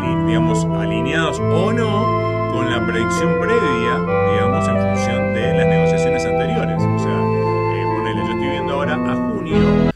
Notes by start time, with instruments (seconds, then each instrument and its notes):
Already playing: harp B3 B4
0.01 harp E2, french horn section E3, clarinet E4, cor anglais E5, flute B5
0.24 harp B3
0.47 clarinet A4, harp B4
0.68 clarinet G4, cor anglais E5, flute B5
0.92 harp B4
1.36 harp A2, french horn section A3, clarinet A4, cor anglais E5, flute C6
1.59 harp C4, clarinet G4
1.82 harp A4
2.04 clarinet F4, harp E5
2.26 harp A4
2.49 harp E4, clarinet E4
2.71 harp F2, french horn section F3, clarinet F4, cor anglais F5, flute C6
2.94 harp C4
3.17 harp A4, clarinet B4
3.39 clarinet A4, cor anglais F5, harp F5, flute C6
3.62 harp A4
3.85 harp F4
4.06 harp G2, french horn section G3, clarinet B4, cor anglais D5, flute G5
4.30 harp B2
4.52 harp G4, clarinet E5
4.75 cor anglais D5, clarinet D5, harp D5, flute G5
4.96 harp G4, clarinet C5
5.20 harp D4
5.41 harp E2, french horn section E3, clarinet B4, cor anglais E5, flute G5
5.64 harp B3
5.85 harp G4
6.09 harp E5
6.31 harp G4
6.53 harp G4
6.76 harp A2, french horn section A3, clarinet A4, cor anglais C5, flute A5
6.99 harp C4, clarinet G4
7.23 harp A4
7.44 clarinet F4, harp E5
7.90 clarinet E4, harp E4
8.12 harp F2, french horn section F3, clarinet F4, cor anglais C5, flute A5
8.37 harp C4
8.48 cor anglais C5
8.58 harp F4 A4, clarinet G4
8.82 harp B2, french horn section B3, clarinet F#4, cor anglais D#5, flute A5
9.06 harp B3
9.30 harp D#4 A4
9.51 double bass section E1, cello section E2, harp E2, trombone section E3 B3, viola section G#3, french horn section G#3, violin section G#4 E5, flute G#4, clarinet G#4
9.76 violin section B4 G#5
9.86 viola section E4, flute E5, violin section E5, clarinet E5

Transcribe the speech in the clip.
digamos, alineados o no con la predicción previa, digamos, en función de las negociaciones anteriores. O sea, eh, ponele, yo estoy viendo ahora a junio